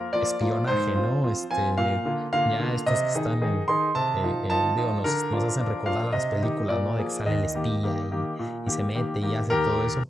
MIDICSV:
0, 0, Header, 1, 2, 480
1, 0, Start_track
1, 0, Key_signature, -3, "major"
1, 0, Tempo, 545455
1, 604, Time_signature, 4, 2, 24, 8
1, 5404, Tempo, 559180
1, 8748, End_track
2, 0, Start_track
2, 0, Title_t, "Grand piano"
2, 0, Program_c, 0, 0
2, 0, Note_on_c, 0, 70, 66
2, 112, Note_on_c, 0, 74, 74
2, 119, Note_on_c, 0, 53, 40
2, 122, Note_off_c, 0, 70, 0
2, 122, Note_on_c, 0, 58, 42
2, 123, Note_on_c, 0, 65, 46
2, 294, Note_off_c, 0, 53, 0
2, 295, Note_off_c, 0, 58, 0
2, 296, Note_off_c, 0, 65, 0
2, 359, Note_on_c, 0, 53, 43
2, 363, Note_on_c, 0, 58, 41
2, 364, Note_on_c, 0, 65, 44
2, 533, Note_off_c, 0, 53, 0
2, 536, Note_off_c, 0, 58, 0
2, 536, Note_off_c, 0, 65, 0
2, 592, Note_on_c, 0, 72, 76
2, 597, Note_off_c, 0, 74, 0
2, 603, Note_on_c, 0, 44, 57
2, 834, Note_on_c, 0, 53, 41
2, 836, Note_off_c, 0, 44, 0
2, 840, Note_on_c, 0, 60, 42
2, 842, Note_on_c, 0, 65, 45
2, 1011, Note_off_c, 0, 53, 0
2, 1014, Note_off_c, 0, 60, 0
2, 1015, Note_off_c, 0, 65, 0
2, 1085, Note_on_c, 0, 53, 42
2, 1090, Note_on_c, 0, 60, 41
2, 1092, Note_on_c, 0, 65, 45
2, 1258, Note_off_c, 0, 53, 0
2, 1261, Note_off_c, 0, 60, 0
2, 1262, Note_off_c, 0, 65, 0
2, 1319, Note_off_c, 0, 72, 0
2, 1325, Note_on_c, 0, 80, 73
2, 1328, Note_on_c, 0, 53, 43
2, 1329, Note_on_c, 0, 60, 43
2, 1333, Note_on_c, 0, 65, 45
2, 1469, Note_off_c, 0, 80, 0
2, 1500, Note_off_c, 0, 53, 0
2, 1501, Note_off_c, 0, 60, 0
2, 1503, Note_off_c, 0, 65, 0
2, 1562, Note_on_c, 0, 77, 72
2, 1567, Note_on_c, 0, 46, 53
2, 1800, Note_off_c, 0, 46, 0
2, 1808, Note_on_c, 0, 50, 38
2, 1813, Note_on_c, 0, 58, 38
2, 1817, Note_on_c, 0, 65, 43
2, 1852, Note_off_c, 0, 77, 0
2, 1981, Note_off_c, 0, 50, 0
2, 1984, Note_off_c, 0, 58, 0
2, 1987, Note_off_c, 0, 65, 0
2, 2047, Note_on_c, 0, 77, 79
2, 2053, Note_on_c, 0, 50, 44
2, 2054, Note_on_c, 0, 58, 42
2, 2059, Note_on_c, 0, 65, 47
2, 2224, Note_off_c, 0, 50, 0
2, 2225, Note_off_c, 0, 58, 0
2, 2227, Note_off_c, 0, 65, 0
2, 2284, Note_on_c, 0, 50, 40
2, 2289, Note_on_c, 0, 58, 39
2, 2293, Note_on_c, 0, 65, 42
2, 2457, Note_off_c, 0, 50, 0
2, 2460, Note_off_c, 0, 58, 0
2, 2463, Note_off_c, 0, 65, 0
2, 2492, Note_off_c, 0, 77, 0
2, 2521, Note_on_c, 0, 75, 85
2, 2526, Note_on_c, 0, 48, 60
2, 2758, Note_off_c, 0, 48, 0
2, 2766, Note_on_c, 0, 51, 41
2, 2772, Note_on_c, 0, 63, 40
2, 2776, Note_on_c, 0, 68, 45
2, 2939, Note_off_c, 0, 51, 0
2, 2942, Note_off_c, 0, 63, 0
2, 2945, Note_off_c, 0, 68, 0
2, 3005, Note_on_c, 0, 51, 43
2, 3007, Note_on_c, 0, 63, 41
2, 3009, Note_on_c, 0, 68, 47
2, 3178, Note_off_c, 0, 51, 0
2, 3179, Note_off_c, 0, 63, 0
2, 3180, Note_off_c, 0, 68, 0
2, 3207, Note_off_c, 0, 75, 0
2, 3236, Note_on_c, 0, 84, 76
2, 3243, Note_on_c, 0, 51, 41
2, 3249, Note_on_c, 0, 63, 42
2, 3249, Note_on_c, 0, 68, 45
2, 3416, Note_off_c, 0, 51, 0
2, 3420, Note_off_c, 0, 63, 0
2, 3420, Note_off_c, 0, 68, 0
2, 3456, Note_off_c, 0, 84, 0
2, 3476, Note_on_c, 0, 81, 78
2, 3479, Note_on_c, 0, 48, 52
2, 3715, Note_off_c, 0, 48, 0
2, 3724, Note_on_c, 0, 53, 37
2, 3728, Note_on_c, 0, 63, 36
2, 3733, Note_on_c, 0, 65, 39
2, 3897, Note_off_c, 0, 53, 0
2, 3900, Note_off_c, 0, 63, 0
2, 3903, Note_off_c, 0, 65, 0
2, 3944, Note_off_c, 0, 81, 0
2, 3957, Note_on_c, 0, 81, 83
2, 3960, Note_on_c, 0, 53, 41
2, 3966, Note_on_c, 0, 63, 41
2, 3970, Note_on_c, 0, 65, 48
2, 4135, Note_off_c, 0, 53, 0
2, 4139, Note_off_c, 0, 63, 0
2, 4141, Note_off_c, 0, 65, 0
2, 4198, Note_on_c, 0, 53, 39
2, 4203, Note_on_c, 0, 63, 39
2, 4209, Note_on_c, 0, 65, 44
2, 4374, Note_off_c, 0, 53, 0
2, 4377, Note_off_c, 0, 63, 0
2, 4380, Note_off_c, 0, 65, 0
2, 4437, Note_on_c, 0, 70, 72
2, 4441, Note_off_c, 0, 81, 0
2, 4446, Note_on_c, 0, 50, 55
2, 4679, Note_off_c, 0, 50, 0
2, 4683, Note_on_c, 0, 53, 38
2, 4686, Note_on_c, 0, 62, 37
2, 4687, Note_on_c, 0, 65, 42
2, 4857, Note_off_c, 0, 53, 0
2, 4858, Note_off_c, 0, 62, 0
2, 4859, Note_off_c, 0, 65, 0
2, 4921, Note_on_c, 0, 53, 40
2, 4925, Note_on_c, 0, 62, 38
2, 4926, Note_on_c, 0, 65, 40
2, 5095, Note_off_c, 0, 53, 0
2, 5098, Note_off_c, 0, 62, 0
2, 5098, Note_off_c, 0, 65, 0
2, 5156, Note_on_c, 0, 77, 65
2, 5157, Note_on_c, 0, 53, 37
2, 5160, Note_on_c, 0, 62, 37
2, 5161, Note_off_c, 0, 70, 0
2, 5166, Note_on_c, 0, 65, 41
2, 5333, Note_off_c, 0, 53, 0
2, 5335, Note_off_c, 0, 62, 0
2, 5339, Note_off_c, 0, 65, 0
2, 5377, Note_off_c, 0, 77, 0
2, 5390, Note_on_c, 0, 75, 66
2, 5397, Note_on_c, 0, 48, 47
2, 5632, Note_off_c, 0, 48, 0
2, 5645, Note_on_c, 0, 51, 34
2, 5648, Note_on_c, 0, 63, 35
2, 5649, Note_on_c, 0, 67, 36
2, 5818, Note_off_c, 0, 51, 0
2, 5820, Note_off_c, 0, 63, 0
2, 5820, Note_off_c, 0, 67, 0
2, 5842, Note_off_c, 0, 75, 0
2, 5873, Note_on_c, 0, 74, 61
2, 5881, Note_on_c, 0, 46, 49
2, 6117, Note_off_c, 0, 46, 0
2, 6124, Note_on_c, 0, 53, 35
2, 6127, Note_on_c, 0, 58, 34
2, 6135, Note_on_c, 0, 68, 35
2, 6300, Note_off_c, 0, 53, 0
2, 6301, Note_off_c, 0, 58, 0
2, 6306, Note_off_c, 0, 68, 0
2, 6363, Note_off_c, 0, 74, 0
2, 6365, Note_on_c, 0, 75, 60
2, 6368, Note_on_c, 0, 39, 48
2, 6604, Note_off_c, 0, 39, 0
2, 6614, Note_on_c, 0, 51, 33
2, 6614, Note_on_c, 0, 58, 32
2, 6618, Note_on_c, 0, 67, 36
2, 6787, Note_off_c, 0, 58, 0
2, 6788, Note_off_c, 0, 51, 0
2, 6790, Note_off_c, 0, 67, 0
2, 6856, Note_on_c, 0, 51, 35
2, 6860, Note_on_c, 0, 58, 34
2, 6863, Note_on_c, 0, 67, 40
2, 7029, Note_off_c, 0, 51, 0
2, 7032, Note_off_c, 0, 58, 0
2, 7034, Note_off_c, 0, 67, 0
2, 7095, Note_on_c, 0, 51, 35
2, 7101, Note_on_c, 0, 58, 36
2, 7103, Note_on_c, 0, 67, 38
2, 7268, Note_off_c, 0, 51, 0
2, 7272, Note_off_c, 0, 58, 0
2, 7273, Note_off_c, 0, 67, 0
2, 7336, Note_on_c, 0, 46, 40
2, 7377, Note_off_c, 0, 75, 0
2, 7568, Note_off_c, 0, 46, 0
2, 7568, Note_on_c, 0, 51, 32
2, 7572, Note_on_c, 0, 58, 30
2, 7581, Note_on_c, 0, 67, 36
2, 7743, Note_off_c, 0, 51, 0
2, 7746, Note_off_c, 0, 58, 0
2, 7751, Note_off_c, 0, 67, 0
2, 7814, Note_on_c, 0, 51, 35
2, 7818, Note_on_c, 0, 58, 37
2, 7821, Note_on_c, 0, 67, 38
2, 7986, Note_off_c, 0, 51, 0
2, 7989, Note_off_c, 0, 58, 0
2, 7991, Note_off_c, 0, 67, 0
2, 8047, Note_on_c, 0, 51, 33
2, 8052, Note_on_c, 0, 58, 35
2, 8059, Note_on_c, 0, 67, 37
2, 8222, Note_off_c, 0, 51, 0
2, 8225, Note_off_c, 0, 58, 0
2, 8229, Note_off_c, 0, 67, 0
2, 8287, Note_on_c, 0, 70, 82
2, 8291, Note_on_c, 0, 39, 57
2, 8302, Note_on_c, 0, 67, 59
2, 8730, Note_off_c, 0, 70, 0
2, 8739, Note_off_c, 0, 67, 0
2, 8748, Note_off_c, 0, 39, 0
2, 8748, End_track
0, 0, End_of_file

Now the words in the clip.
espionaje, ¿no? Este, ya estos que están en, eh, digo, nos, nos, hacen recordar a las películas, ¿no? De que sale el espía y, se mete y hace todo eso,